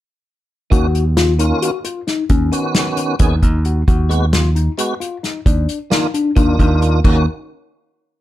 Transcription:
0.70 1.51 D#2 medium
0.70 0.87 D#3 medium
0.70 0.87 A#3 medium
0.70 0.87 C#4 medium
0.70 0.87 F#4 medium
0.70 1.03 F#4 medium
0.70 kick loud
0.70 closed hi-hat medium
0.95 closed hi-hat medium
1.17 1.32 F4 medium
1.17 snare loud
1.17 closed hi-hat medium
1.39 1.71 D#3 medium
1.39 1.71 A#3 medium
1.39 1.71 C#4 medium
1.39 1.55 D#4 medium
1.39 1.71 F4 medium
1.39 closed hi-hat medium
1.62 1.78 F#4 medium
1.62 closed hi-hat medium
1.85 2.00 F4 medium
1.85 closed hi-hat medium
2.07 2.23 D#4 medium
2.07 snare soft
2.07 closed hi-hat medium
2.30 2.50 D#2 medium
2.30 2.61 C#4 medium
2.30 kick medium
2.30 closed hi-hat medium
2.52 3.15 D#3 medium
2.52 3.15 B3 medium
2.52 3.16 C#4 medium
2.52 3.16 F#4 medium
2.52 closed hi-hat medium
2.75 2.90 D#4 medium
2.75 snare loud
2.75 closed hi-hat medium
2.97 3.13 C#4 medium
2.97 closed hi-hat medium
3.19 3.40 D#2 medium
3.19 3.35 D#3 medium
3.19 3.36 B3 medium
3.19 3.36 C#4 medium
3.19 3.36 D#4 medium
3.19 3.36 G#4 medium
3.19 kick loud
3.19 closed hi-hat medium
3.42 3.82 D#2 medium
3.42 3.58 D#4 medium
3.42 kick medium
3.42 closed hi-hat medium
3.65 3.81 F#4 medium
3.65 closed hi-hat medium
3.88 4.67 D#2 medium
3.88 4.19 F#4 medium
3.88 kick loud
3.88 closed hi-hat medium
4.09 4.26 G#3 medium
4.09 4.26 B3 medium
4.09 4.26 F#4 medium
4.09 closed hi-hat medium
4.33 4.49 F4 medium
4.33 snare loud
4.33 closed hi-hat medium
4.55 4.71 D#4 medium
4.55 closed hi-hat medium
4.78 4.94 G#3 medium
4.78 4.94 B3 medium
4.78 4.94 F#4 medium
4.78 4.95 F#4 medium
4.78 closed hi-hat medium
5.00 5.16 F4 medium
5.00 closed hi-hat medium
5.23 5.39 D#4 medium
5.23 snare soft
5.23 closed hi-hat medium
5.46 5.66 D#2 medium
5.46 5.78 D4 medium
5.46 kick loud
5.46 closed hi-hat medium
5.69 closed hi-hat medium
5.90 6.07 D#3 medium
5.90 6.07 A#3 medium
5.90 6.07 D4 medium
5.90 6.07 D#4 medium
5.90 6.07 F4 medium
5.90 snare loud
5.90 closed hi-hat medium
6.14 6.30 D4 medium
6.14 closed hi-hat medium
6.36 6.57 D#2 medium
6.36 7.00 D#3 medium
6.36 7.00 A#3 medium
6.36 6.52 D4 medium
6.36 7.00 D4 medium
6.36 7.00 F4 medium
6.36 kick loud
6.36 closed hi-hat medium
6.59 6.99 D#2 medium
6.59 6.75 D4 medium
6.59 kick medium
6.59 closed hi-hat medium
6.82 6.98 F4 medium
6.82 closed hi-hat medium
7.04 7.26 D#2 medium
7.04 7.26 D#3 medium
7.04 7.26 A#3 medium
7.04 7.26 C#4 medium
7.04 7.26 D#4 medium
7.04 7.26 F#4 medium
7.04 kick loud
7.04 crash medium

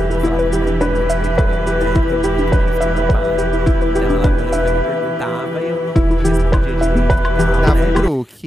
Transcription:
0.00 4.82 E1 medium
0.00 5.92 E3 medium
0.00 0.23 E4 medium
0.00 5.92 E4 medium
0.00 0.53 G4 medium
0.00 5.92 G4 medium
0.00 0.81 B4 medium
0.00 5.92 B4 medium
0.00 1.09 E5 medium
0.10 0.20 E4 medium
0.10 shaker soft
0.23 0.51 E4 medium
0.23 0.35 E4 medium
0.23 shaker soft
0.39 0.53 B4 medium
0.39 shaker soft
0.53 0.80 G4 medium
0.53 shaker medium
0.67 0.77 D4 medium
0.67 shaker soft
0.81 0.95 D4 medium
0.81 1.08 B4 medium
0.81 shaker soft
0.95 shaker soft
1.09 1.37 E5 medium
1.09 1.20 E5 medium
1.09 shaker medium
1.24 shaker soft
1.38 1.48 A4 medium
1.38 1.66 B4 medium
1.38 kick loud
1.38 shaker soft
1.53 shaker soft
1.67 1.94 G4 medium
1.67 shaker medium
1.81 1.92 E4 medium
1.81 shaker soft
1.95 2.23 E4 medium
1.95 2.06 E4 medium
1.95 kick loud
1.95 shaker soft
2.09 2.24 B4 loud
2.09 shaker soft
2.24 2.51 G4 medium
2.24 shaker medium
2.38 2.49 D4 medium
2.38 shaker soft
2.52 2.67 D4 medium
2.52 2.80 B4 medium
2.52 kick loud
2.52 shaker soft
2.67 shaker soft
2.80 3.08 E5 medium
2.80 2.92 E5 medium
2.80 shaker medium
2.96 shaker soft
3.09 3.20 A4 loud
3.09 3.37 B4 medium
3.09 kick loud
3.09 shaker soft
3.24 shaker soft
3.38 3.55 G4 medium
3.38 shaker medium
3.53 3.63 E4 medium
3.53 shaker soft
3.66 3.94 E4 loud
3.66 3.77 E4 medium
3.66 kick loud
3.66 shaker soft
3.81 3.95 B4 medium
3.81 shaker soft
3.95 4.23 G4 medium
3.95 shaker medium
4.10 4.20 D4 medium
4.10 shaker soft
4.24 4.38 D4 medium
4.24 4.51 B4 medium
4.24 kick loud
4.24 shaker soft
4.38 shaker soft
4.52 4.80 E5 medium
4.52 4.63 E5 medium
4.52 shaker medium
4.67 shaker soft
5.96 8.08 E1 medium
5.96 8.08 E3 medium
5.96 6.23 E4 medium
5.96 8.08 E4 medium
5.96 8.08 G4 medium
5.96 8.08 B4 medium
5.96 kick loud
5.96 shaker soft
6.11 6.20 E4 loud
6.11 shaker soft
6.24 6.38 E3 medium
6.24 6.52 G4 medium
6.24 shaker medium
6.39 shaker soft
6.52 6.59 E4 medium
6.52 6.80 B4 medium
6.52 kick loud
6.52 low woodblock medium
6.52 shaker soft
6.68 shaker soft
6.81 6.91 E4 medium
6.81 7.08 E5 medium
6.81 shaker medium
6.95 7.06 B3 medium
6.95 shaker soft
7.10 7.37 B4 loud
7.10 kick loud
7.10 shaker soft
7.25 low woodblock medium
7.25 shaker soft
7.39 7.52 E3 medium
7.39 7.66 G4 medium
7.39 shaker medium
7.53 7.59 B4 medium
7.53 shaker soft
7.67 7.94 E4 medium
7.67 kick loud
7.67 cross-stick medium
7.67 shaker soft
7.82 7.92 E4 loud
7.82 shaker soft
7.95 8.08 E3 medium
7.95 8.08 G4 medium
7.95 low woodblock medium
7.95 shaker medium

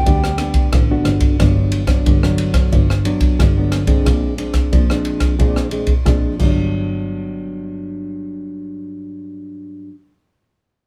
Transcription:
0.00 0.67 G5 medium
0.06 0.63 D2 medium
0.06 0.70 G3 medium
0.06 0.26 B3 medium
0.06 0.26 D4 medium
0.06 0.26 F#4 medium
0.06 kick medium
0.06 ride soft
0.24 cross-stick medium
0.38 0.70 B3 medium
0.38 0.70 D4 medium
0.38 cross-stick medium
0.38 ride soft
0.54 kick medium
0.54 ride soft
0.73 1.03 A1 medium
0.73 1.36 D3 medium
0.73 kick medium
0.73 cross-stick medium
0.73 ride soft
0.90 1.34 B3 medium
0.90 1.35 D4 medium
0.90 1.35 F#4 medium
1.04 1.35 G1 medium
1.04 cross-stick medium
1.04 ride soft
1.20 kick medium
1.20 ride soft
1.39 1.96 G1 medium
1.39 2.03 G2 medium
1.39 1.84 F#3 medium
1.39 1.84 B3 soft
1.39 1.84 D4 medium
1.39 kick medium
1.39 cross-stick medium
1.39 ride medium
1.72 ride medium
1.87 2.16 F#3 medium
1.87 2.16 B3 medium
1.87 2.16 D4 medium
1.87 kick medium
1.87 cross-stick medium
1.87 ride soft
2.06 2.63 G1 medium
2.06 2.69 D3 medium
2.06 kick medium
2.06 ride soft
2.23 2.84 F#3 medium
2.23 2.85 B3 medium
2.23 2.85 D4 medium
2.23 cross-stick medium
2.38 ride medium
2.54 kick medium
2.54 cross-stick medium
2.54 ride soft
2.72 3.01 G1 medium
2.72 3.36 G2 medium
2.72 kick medium
2.72 ride soft
2.90 cross-stick medium
3.05 3.37 F#3 medium
3.05 3.37 B3 medium
3.05 3.37 D4 medium
3.05 ride soft
3.20 kick medium
3.20 ride soft
3.39 3.96 G1 medium
3.39 4.03 D3 medium
3.39 kick medium
3.39 cross-stick medium
3.39 ride soft
3.57 3.84 F#3 medium
3.57 3.85 B3 medium
3.57 3.85 D4 medium
3.72 cross-stick medium
3.72 ride soft
3.87 4.36 G#3 medium
3.87 4.37 C4 medium
3.87 4.37 D4 medium
3.87 kick medium
3.87 ride soft
4.06 4.63 A#1 medium
4.06 4.69 A#2 medium
4.06 kick medium
4.06 cross-stick medium
4.06 ride soft
4.37 4.83 G#3 soft
4.37 4.83 C4 soft
4.37 4.83 D4 medium
4.37 ride soft
4.54 kick soft
4.54 cross-stick medium
4.54 ride soft
4.73 5.29 A#1 medium
4.73 5.36 F3 medium
4.73 kick medium
4.73 ride soft
4.90 5.34 G#3 medium
4.90 5.35 C4 medium
4.90 5.35 D4 medium
4.90 cross-stick medium
5.05 ride soft
5.20 kick medium
5.20 cross-stick medium
5.20 ride soft
5.39 5.68 A#1 medium
5.39 6.03 A#2 soft
5.39 5.67 G#3 soft
5.39 5.67 C4 soft
5.39 5.68 D4 medium
5.39 kick medium
5.39 ride soft
5.56 cross-stick medium
5.71 5.92 G#3 medium
5.71 5.92 C4 soft
5.71 5.92 D4 soft
5.71 ride soft
5.87 kick medium
5.87 ride soft
6.06 6.34 A#1 medium
6.06 6.40 F3 soft
6.06 6.34 G#3 soft
6.06 6.35 C4 medium
6.06 6.35 D4 medium
6.06 kick medium
6.06 cross-stick medium
6.06 ride soft
6.38 9.56 G1 medium
6.38 9.88 G2 soft
6.38 9.91 F#3 medium
6.38 kick medium
6.38 crash soft
6.42 9.92 B3 medium
6.42 9.94 D4 medium

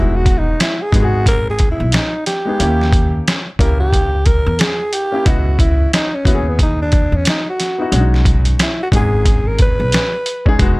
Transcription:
0.00 0.52 E1 medium
0.00 0.78 G#3 medium
0.00 0.76 B3 medium
0.00 0.76 D#4 medium
0.00 0.18 E4 medium
0.00 0.77 F#4 medium
0.16 0.40 F#4 medium
0.26 kick loud
0.26 closed hi-hat medium
0.39 0.60 D#4 medium
0.60 0.83 E4 medium
0.60 snare loud
0.60 closed hi-hat medium
0.82 1.06 G#4 medium
0.92 1.75 G#1 medium
0.92 2.01 G#3 medium
0.92 2.01 B3 medium
0.92 2.02 D#4 medium
0.92 1.02 F#4 medium
0.92 kick medium
0.92 closed hi-hat medium
1.02 1.27 F#4 medium
1.02 2.06 G#4 medium
1.26 1.48 A#4 loud
1.26 kick medium
1.26 closed hi-hat medium
1.50 1.70 G#4 medium
1.59 kick medium
1.59 closed hi-hat medium
1.71 1.95 E4 medium
1.80 1.92 B1 medium
1.92 2.26 D#4 medium
1.92 snare loud
1.92 closed hi-hat medium
2.26 3.23 G4 medium
2.26 snare soft
2.26 closed hi-hat medium
2.45 2.57 G#3 medium
2.45 2.57 B3 medium
2.45 2.58 D#4 medium
2.45 2.58 G#4 medium
2.59 3.19 D#2 loud
2.59 3.42 A#3 medium
2.59 3.43 C#4 medium
2.59 3.44 E4 medium
2.59 3.44 G4 medium
2.59 closed hi-hat medium
2.81 snare soft
2.93 kick loud
2.93 closed hi-hat medium
3.28 snare loud
3.28 closed hi-hat loud
3.59 4.42 C#2 medium
3.59 4.68 A#3 medium
3.59 4.68 C#4 medium
3.59 4.69 E4 medium
3.59 4.69 G4 medium
3.59 3.79 A#4 medium
3.59 kick medium
3.59 closed hi-hat medium
3.80 4.28 G4 loud
3.93 kick medium
3.93 closed hi-hat medium
4.26 4.62 A#4 loud
4.26 kick medium
4.26 closed hi-hat medium
4.46 4.58 E2 loud
4.59 4.95 G#4 medium
4.59 snare loud
4.59 closed hi-hat medium
4.93 5.28 G4 loud
4.93 closed hi-hat medium
5.12 5.23 A#3 medium
5.12 5.23 C#4 medium
5.12 5.24 E4 medium
5.12 5.25 G4 medium
5.25 5.85 C#2 loud
5.25 6.08 B3 medium
5.25 6.10 E4 medium
5.25 5.59 F#4 medium
5.25 6.10 F#4 medium
5.25 6.09 D#5 medium
5.25 kick loud
5.25 closed hi-hat medium
5.59 5.91 E4 medium
5.59 kick loud
5.59 closed hi-hat medium
5.93 6.16 D#4 medium
5.93 snare loud
5.93 closed hi-hat loud
6.15 6.51 C#4 medium
6.24 7.09 D#2 medium
6.24 7.34 B3 medium
6.24 7.35 E4 medium
6.24 6.35 F#4 medium
6.24 kick medium
6.24 closed hi-hat medium
6.35 7.39 G#4 medium
6.49 6.61 B3 medium
6.59 6.80 D#4 medium
6.59 kick medium
6.59 closed hi-hat medium
6.82 7.18 D4 medium
6.92 kick medium
6.92 closed hi-hat medium
7.12 7.24 E2 medium
7.12 7.28 C#4 medium
7.25 7.47 D#4 medium
7.25 snare loud
7.25 closed hi-hat loud
7.50 8.11 F#4 medium
7.60 snare soft
7.60 closed hi-hat medium
7.78 7.90 B3 medium
7.78 7.90 D#4 medium
7.78 7.91 E4 medium
7.78 7.91 F#4 medium
7.92 8.51 B1 loud
7.92 8.75 G#3 medium
7.92 8.76 C#4 medium
7.92 8.01 D4 soft
7.92 8.77 F#4 medium
7.92 closed hi-hat medium
8.00 8.80 D#4 medium
8.14 snare soft
8.25 kick loud
8.25 closed hi-hat medium
8.45 closed hi-hat medium
8.59 8.80 E4 medium
8.59 snare loud
8.59 closed hi-hat loud
8.83 8.88 F#4 medium
8.91 9.75 G#1 medium
8.91 10.00 G#3 medium
8.91 10.01 C#4 medium
8.91 10.02 D#4 medium
8.91 10.02 G#4 medium
8.91 kick medium
8.91 closed hi-hat medium
8.96 9.49 G#4 medium
9.26 kick medium
9.26 closed hi-hat medium
9.48 9.60 A#4 medium
9.59 10.57 B4 medium
9.59 kick medium
9.59 closed hi-hat medium
9.80 9.91 B1 medium
9.92 snare loud
9.92 closed hi-hat medium
10.26 closed hi-hat medium
10.45 10.57 G#3 medium
10.45 10.57 C#4 medium
10.45 10.58 D#4 medium
10.45 10.58 G#4 loud
10.45 kick medium
10.59 10.79 E1 medium
10.59 10.79 G#3 loud
10.59 10.79 B3 medium
10.59 10.79 D#4 medium
10.59 10.79 F#4 loud
10.59 kick loud
10.59 closed hi-hat medium

